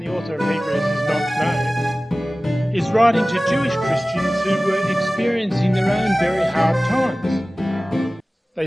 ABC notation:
X:1
M:4/4
L:1/16
Q:"Swing" 1/4=175
K:D
V:1 name="Accordion"
z4 B2 c2 d4 f2 ^g2- | ^g6 z8 z2 | z4 B2 c4 A2 e4 | d12 z4 |
[K:G] z2 f4 g2 e4 d2 c2- | c2 z12 z2 |]
V:2 name="Steel-string acoustic guitar"
[D,G,DEA]2 z2 [D,G,DEA] z3 [D,G,DEA]2 z2 [D,G,DEA] z3 | [E,B,D^G]2 z2 [E,B,DG] z3 [E,B,DG]2 z2 [E,B,DG] z3 | [C,E,A,CG]2 z2 [C,E,A,CG] z3 [C,E,A,CG]2 z2 [C,E,A,CG] z3 | [D,F,A,CF]2 z2 [D,F,A,CF] z3 [D,F,A,CF]2 z2 [D,F,A,CF] z3 |
[K:G] [D,F,B,DG]2 z2 [D,F,B,DG] z3 [D,F,B,DG]2 z2 [D,F,B,DG] z3 | [E,G,CEA]2 z2 [E,G,CEA] z3 [E,G,CEA]2 z2 [E,G,CEA] z3 |]
V:3 name="Upright bass" clef=bass
A,,,8 E,,,8 | E,,,8 C,,4 B,,,4 | A,,,8 E,,,8 | D,,8 A,,,8 |
[K:G] B,,,4 C,,4 D,,4 B,,,4 | A,,,4 F,,,4 G,,,4 A,,,4 |]